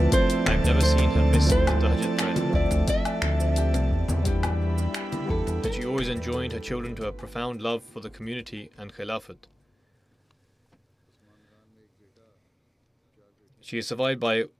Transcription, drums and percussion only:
0.12 kick, open hi-hat, cabasa
0.30 open hi-hat, cabasa
0.46 finger snap, high conga, low conga
0.65 cabasa
0.81 open hi-hat, cabasa
0.98 open hi-hat, high bongo, cabasa
1.33 high conga, cabasa
1.50 kick, open hi-hat, cabasa
1.67 open hi-hat, low conga, cabasa, low woodblock
2.02 cabasa
2.19 finger snap, open hi-hat, cabasa
2.36 open hi-hat, high conga, cabasa
2.54 kick
2.71 kick, open hi-hat, high bongo, cabasa
2.88 kick, open hi-hat, cabasa
3.05 open hi-hat, cabasa, low woodblock
3.22 finger snap, high conga
3.40 cabasa
3.56 open hi-hat, cabasa
3.74 open hi-hat, high bongo, cabasa
3.91 kick
4.08 high conga, low conga, cabasa
4.25 kick, open hi-hat, cabasa
4.43 open hi-hat, low conga, cabasa, low woodblock
4.78 cabasa
4.94 finger snap, open hi-hat, cabasa
5.12 open hi-hat, high conga, cabasa
5.29 kick
5.47 open hi-hat, high bongo, cabasa
5.64 kick, open hi-hat, cabasa
5.81 open hi-hat, cabasa
5.98 finger snap, high conga, low conga
6.16 cabasa
6.32 open hi-hat, cabasa
6.50 open hi-hat, high bongo, cabasa
6.85 high conga, cabasa
7.01 kick, open hi-hat, cabasa
7.19 open hi-hat, low conga, cabasa, low woodblock
7.53 open hi-hat, cabasa
7.70 finger snap, open hi-hat, cabasa
7.88 open hi-hat, high conga, cabasa
8.05 kick
8.22 kick, open hi-hat, high bongo, cabasa
8.39 kick, open hi-hat, cabasa
8.57 open hi-hat, cabasa, low woodblock
8.73 finger snap, high conga
8.91 open hi-hat, cabasa
9.08 open hi-hat, cabasa
9.26 open hi-hat, high bongo, cabasa
9.43 kick
9.60 open hi-hat, high conga, low conga, cabasa

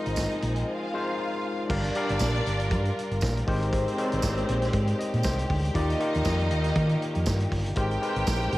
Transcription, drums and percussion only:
0.06 closed hi-hat
0.16 kick, snare, tambourine
0.31 closed hi-hat
0.42 closed hi-hat
0.56 closed hi-hat
1.70 kick, crash
1.84 closed hi-hat
1.95 closed hi-hat
2.09 closed hi-hat
2.19 kick, snare, tambourine
2.35 closed hi-hat
2.46 closed hi-hat
2.60 closed hi-hat
2.71 kick, closed hi-hat
2.85 closed hi-hat
2.99 closed hi-hat
3.11 closed hi-hat
3.21 kick, snare, tambourine
3.37 closed hi-hat
3.48 kick, open hi-hat
3.62 closed hi-hat
3.73 kick, closed hi-hat
3.88 closed hi-hat
3.98 closed hi-hat
4.12 closed hi-hat
4.22 kick, snare, tambourine
4.37 closed hi-hat
4.49 closed hi-hat
4.62 snare, closed hi-hat
4.73 kick, closed hi-hat
4.87 closed hi-hat
5.00 closed hi-hat
5.14 closed hi-hat
5.23 kick, snare, tambourine
5.39 closed hi-hat
5.50 kick, open hi-hat
5.65 closed hi-hat
5.75 kick, closed hi-hat
5.90 closed hi-hat
6.00 closed hi-hat
6.14 closed hi-hat
6.25 kick, snare, tambourine
6.39 closed hi-hat
6.51 closed hi-hat
6.64 snare, closed hi-hat
6.75 kick, closed hi-hat
6.89 closed hi-hat
7.02 closed hi-hat
7.15 closed hi-hat
7.26 kick, snare, tambourine
7.40 closed hi-hat
7.52 kick, open hi-hat
7.66 closed hi-hat
7.76 kick, closed hi-hat
7.91 closed hi-hat
8.03 closed hi-hat
8.16 closed hi-hat
8.27 kick, snare, tambourine
8.41 closed hi-hat
8.52 closed hi-hat

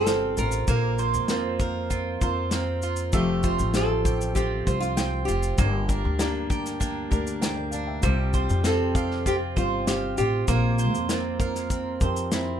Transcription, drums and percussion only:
0.07 snare, shaker
0.37 shaker
0.52 shaker
0.68 kick, shaker
0.98 shaker
1.14 shaker
1.28 snare, shaker
1.60 kick, shaker
1.91 kick, shaker
2.21 kick, shaker
2.51 snare, shaker
2.82 shaker
2.96 shaker
3.12 kick, shaker
3.43 kick, shaker
3.59 shaker
3.74 snare, shaker
4.05 kick, shaker
4.21 shaker
4.36 kick, shaker
4.67 kick, shaker
4.82 shaker
4.97 snare, shaker
5.28 shaker
5.43 shaker
5.58 kick, shaker
5.89 kick, shaker
6.19 snare, shaker
6.50 kick, shaker
6.65 snare, shaker
6.81 kick, shaker
7.12 kick, shaker
7.27 shaker
7.42 snare, shaker
7.72 shaker
8.03 kick, shaker
8.34 kick, shaker
8.49 shaker
8.64 snare, shaker
8.95 kick, shaker
9.11 snare
9.26 kick, shaker
9.57 kick, shaker
9.87 snare, shaker
10.18 shaker
10.48 kick, shaker
10.79 shaker
10.95 shaker
11.09 snare, shaker
11.40 kick, shaker
11.55 snare, shaker
11.70 kick, shaker
12.01 kick, shaker
12.16 shaker
12.32 snare, shaker

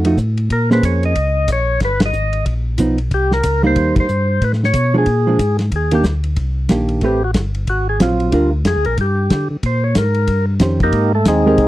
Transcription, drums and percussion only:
0.05 ride
0.17 kick, hi-hat pedal
0.37 ride
0.50 kick, ride
0.71 snare
0.83 kick, hi-hat pedal, ride
1.03 ride
1.15 kick, ride
1.48 kick, hi-hat pedal, ride
1.80 kick, snare, ride
2.00 snare, ride
2.13 hi-hat pedal
2.33 ride
2.46 kick, ride
2.78 kick, hi-hat pedal, ride
2.98 ride
3.11 kick, ride
3.31 snare
3.43 kick, hi-hat pedal, ride
3.76 kick, ride
3.96 kick, ride
4.09 hi-hat pedal
4.42 kick, ride
4.53 snare
4.63 snare
4.74 kick, hi-hat pedal, ride
5.06 kick, ride
5.39 kick, hi-hat pedal, ride
5.59 snare, ride
5.72 kick, ride
5.91 ride
6.03 kick, snare, hi-hat pedal
6.24 ride
6.36 kick, ride
6.69 kick, snare, hi-hat pedal, ride
6.89 ride
7.01 kick, ride
7.34 kick, snare, hi-hat pedal, ride
7.55 ride
7.67 kick, ride
8.00 kick, snare, hi-hat pedal, ride
8.20 ride
8.32 kick, ride
8.65 kick, snare, hi-hat pedal, ride
8.85 ride
8.98 kick, ride
9.30 kick, snare, hi-hat pedal, ride
9.63 kick, ride
9.95 kick, snare, hi-hat pedal, ride
10.14 ride
10.27 kick, ride
10.60 kick, snare, hi-hat pedal, ride
10.80 kick, ride
10.93 kick, ride
11.25 kick, snare, hi-hat pedal, ride
11.58 kick, ride

